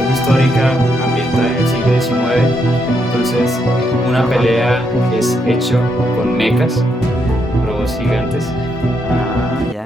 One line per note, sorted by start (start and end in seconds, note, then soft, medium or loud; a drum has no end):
0.00 0.21 B2 medium
0.00 2.89 E3 medium
0.00 4.95 B3 medium
0.00 0.19 B3 medium
0.00 2.88 G4 medium
0.00 4.95 B4 medium
0.00 0.78 G5 medium
0.00 0.52 D6 soft
0.04 0.29 E3 soft
0.04 0.20 B3 medium
0.04 0.28 B3 soft
0.04 0.28 E4 soft
0.04 0.27 G4 soft
0.29 0.73 B2 medium
0.29 0.45 B2 medium
0.29 0.45 E3 medium
0.29 0.53 E3 soft
0.29 0.54 B3 soft
0.29 0.54 E4 soft
0.29 0.53 G4 soft
0.29 1.82 E6 soft
0.54 0.71 B2 medium
0.54 0.81 E3 soft
0.54 0.80 B3 soft
0.54 0.79 E4 soft
0.54 0.71 E4 medium
0.54 0.79 G4 soft
0.80 1.25 B2 medium
0.80 0.97 B2 medium
0.80 0.97 E3 medium
0.80 1.06 E3 medium
0.80 1.06 B3 soft
0.80 1.05 E4 soft
0.80 1.06 G4 soft
0.80 1.57 G5 medium
1.07 1.32 E3 soft
1.07 1.32 B3 soft
1.07 1.23 B3 medium
1.07 1.32 E4 soft
1.07 1.32 G4 soft
1.33 1.77 B2 medium
1.33 1.58 E3 soft
1.33 1.58 B3 soft
1.33 1.49 B3 medium
1.33 1.57 E4 soft
1.33 1.57 G4 soft
1.58 1.75 B2 medium
1.58 1.83 E3 soft
1.58 1.75 E3 medium
1.58 1.83 B3 soft
1.58 1.83 E4 soft
1.58 1.83 G4 soft
1.58 1.84 D5 medium
1.84 2.28 B2 medium
1.84 2.01 B2 soft
1.84 2.10 E3 soft
1.84 2.01 G3 medium
1.84 2.10 B3 soft
1.84 2.09 E4 soft
1.84 2.09 G4 soft
1.84 2.88 E5 medium
2.10 2.36 E3 soft
2.10 2.26 B3 medium
2.10 2.27 B3 medium
2.10 2.36 B3 soft
2.10 2.35 E4 soft
2.10 2.35 G4 soft
2.10 3.63 E6 soft
2.36 2.52 B2 medium
2.36 2.80 B2 medium
2.36 2.61 E3 soft
2.36 2.53 E3 medium
2.36 2.61 B3 soft
2.36 2.60 E4 soft
2.36 2.59 G4 soft
2.61 2.79 B2 medium
2.61 2.88 E3 soft
2.61 2.88 B3 soft
2.61 2.87 E4 soft
2.61 2.79 E4 medium
2.61 2.87 G4 soft
2.87 3.32 B2 medium
2.87 3.04 B2 medium
2.87 7.02 F#3 medium
2.87 3.13 F#3 soft
2.87 3.12 B3 soft
2.87 3.04 B3 medium
2.87 3.12 D4 soft
2.87 3.12 F#4 soft
2.87 7.03 F#4 medium
2.87 3.40 D5 medium
3.13 3.38 F#3 soft
3.13 3.38 B3 soft
3.13 3.30 B3 medium
3.13 3.37 D4 soft
3.13 3.38 F#4 soft
3.13 3.30 F#4 medium
3.38 3.84 B2 medium
3.38 3.63 F#3 soft
3.38 3.63 B3 soft
3.38 3.55 B3 soft
3.38 3.63 D4 soft
3.38 3.63 F#4 soft
3.38 3.56 F#4 soft
3.38 3.79 E5 medium
3.64 3.81 B2 medium
3.64 3.90 F#3 soft
3.64 3.90 B3 soft
3.64 3.82 B3 medium
3.64 3.88 D4 soft
3.64 3.88 F#4 soft
3.64 5.18 C#5 soft
3.64 5.18 C#6 soft
3.81 3.93 D5 medium
3.89 4.07 B2 soft
3.89 4.35 B2 medium
3.89 4.16 F#3 soft
3.89 4.16 B3 soft
3.89 4.16 D4 soft
3.89 4.08 D4 medium
3.89 4.16 F#4 soft
3.89 4.93 C#5 medium
4.17 4.42 F#3 soft
4.17 4.42 B3 soft
4.17 4.33 B3 medium
4.17 4.41 D4 soft
4.17 4.42 F#4 soft
4.17 4.34 F#4 medium
4.42 4.59 B2 medium
4.42 4.87 B2 soft
4.42 4.68 F#3 soft
4.42 4.68 B3 soft
4.42 4.60 B3 medium
4.42 4.68 D4 soft
4.42 4.68 F#4 soft
4.69 4.85 B2 soft
4.69 4.94 F#3 soft
4.69 4.94 B3 soft
4.69 4.94 D4 soft
4.69 4.94 F#4 soft
4.69 4.86 B4 soft
4.95 5.11 B2 medium
4.95 5.39 B2 medium
4.95 5.20 F#3 soft
4.95 5.20 B3 soft
4.95 5.12 B3 medium
4.95 6.99 B3 medium
4.95 5.21 D4 soft
4.95 7.03 D4 medium
4.95 5.21 F#4 soft
4.95 5.46 C#5 medium
5.21 5.45 F#3 soft
5.21 5.46 B3 soft
5.21 5.37 B3 medium
5.21 5.46 D4 soft
5.21 5.46 F#4 soft
5.21 5.37 F#4 medium
5.46 5.91 B2 medium
5.46 5.72 F#3 soft
5.46 5.62 B3 soft
5.46 5.72 B3 soft
5.46 5.72 D4 soft
5.46 5.72 F#4 soft
5.46 5.63 F#4 medium
5.46 6.77 B4 soft
5.73 5.88 B2 medium
5.73 5.98 F#3 soft
5.73 5.98 B3 soft
5.73 5.89 B3 medium
5.73 5.99 D4 soft
5.73 5.98 F#4 soft
5.99 6.42 B2 medium
5.99 6.15 B2 soft
5.99 6.24 F#3 soft
5.99 6.24 B3 soft
5.99 6.15 D4 soft
5.99 6.23 D4 soft
5.99 6.24 F#4 soft
6.24 6.50 F#3 soft
6.24 6.40 B3 soft
6.24 6.50 B3 soft
6.24 6.49 D4 soft
6.24 6.49 F#4 soft
6.24 6.40 F#4 medium
6.24 6.99 C#6 soft
6.50 6.66 B2 medium
6.50 6.94 B2 soft
6.50 6.76 F#3 soft
6.50 6.66 B3 medium
6.50 6.76 B3 soft
6.50 6.75 D4 soft
6.50 6.75 F#4 soft
6.76 6.92 B2 soft
6.76 7.02 F#3 soft
6.76 7.01 B3 soft
6.76 7.02 D4 soft
6.76 7.02 F#4 soft
6.76 6.92 B4 soft
7.01 7.11 B1 soft
7.01 7.17 B2 medium
7.01 7.10 B2 soft
7.01 9.72 E3 soft
7.01 7.18 E3 medium
7.01 7.26 B3 soft
7.01 9.72 B3 soft
7.01 7.26 E4 soft
7.01 9.72 G4 soft
7.01 9.72 E5 soft
7.01 impact soft
7.27 7.37 B1 soft
7.27 7.36 B2 soft
7.27 7.43 B3 soft
7.27 7.36 B3 soft
7.27 7.44 B3 soft
7.27 7.36 E4 soft
7.27 8.80 A4 soft
7.27 8.80 A5 soft
7.53 7.63 B1 soft
7.53 7.69 B2 soft
7.53 7.61 B2 soft
7.53 7.62 B3 soft
7.53 7.70 E4 soft
7.53 7.63 E4 soft
7.79 7.89 B1 soft
7.79 7.87 B2 soft
7.79 7.95 B3 soft
7.79 7.88 B3 soft
7.79 7.96 B3 soft
7.79 7.88 E4 soft
8.05 8.14 B1 soft
8.05 8.13 B2 soft
8.05 8.21 B2 medium
8.05 8.22 E3 medium
8.05 8.30 B3 soft
8.05 8.30 E4 soft
8.31 8.47 B2 soft
8.58 8.73 B2 soft
8.83 8.92 B1 soft
8.83 8.91 B2 soft
8.83 8.99 B2 soft
8.83 8.99 G3 soft
8.83 8.91 B3 soft
8.83 8.91 E4 soft
9.09 9.18 B1 soft
9.09 9.25 B2 medium
9.09 9.17 B2 soft
9.09 9.25 E3 medium
9.09 9.34 B3 soft
9.09 9.33 E4 soft
9.09 9.72 F#5 soft
9.35 9.43 B1 soft
9.35 9.43 B2 soft
9.35 9.43 B3 soft
9.35 9.51 B3 medium
9.35 9.51 B3 soft
9.35 9.43 E4 soft
9.60 9.69 B1 soft
9.60 9.72 B2 soft
9.60 9.69 B2 soft
9.60 9.69 B3 soft
9.60 9.68 E4 soft
9.60 9.72 E4 soft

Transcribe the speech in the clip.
es histórica, ambientada en el siglo XIX, entonces eh, una Ajá. pelea es hecho con mechas, robots gigantes. Ah, ya.